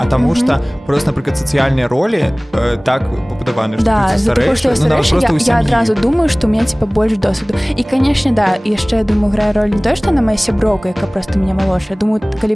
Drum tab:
SD |------o---o----o|------o---o-o---|----r-o---o----o|------o---o-o---|
BD |o--o----o-o---o-|o--o----o-o-----|o--o---oo-o-o-o-|o--o----o-o-----|

SD |------o---o----o|
BD |o--o----o-o---o-|